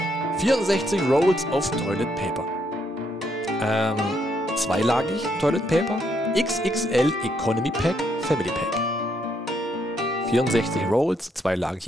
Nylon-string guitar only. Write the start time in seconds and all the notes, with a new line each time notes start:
Already playing: D3
0.22 D4 E4 F4
0.47 D4 E4 F4
0.72 A2
0.97 D4 E4 F4
1.23 D3
1.48 D4 E4 F4
1.72 A#2
1.97 A#3 D4 F4
2.21 A#3 D4 F4
2.47 F2
2.71 A#3 D4 F4
2.97 A#2
3.22 A#3 D4 F4
3.46 A2
3.71 A3 C#4 E4
3.97 A3 C#4 E4
4.22 E2
4.48 A3 C#4 E4
4.73 A2
4.98 A3 C#4 E4
5.23 G2
5.48 G3 A3 A#3
5.73 G3 A3 A#3
5.98 D3
6.23 G3 A3 A#3
6.48 G2
6.74 G3 A3 A#3
6.99 F2
7.23 F3 A3 D#4
7.49 F3 A3 D#4
7.74 C3
7.99 F3 A3 D#4
8.24 F2
8.49 F3 A3 D#4
8.74 A#2
8.98 F3 A#3 D4
9.23 F3 A#3 D4
9.48 F2
9.73 F3 A#3 D4
9.98 A#2
10.23 F3 A#3 D4
10.47 A2
10.71 E3 A3 C#4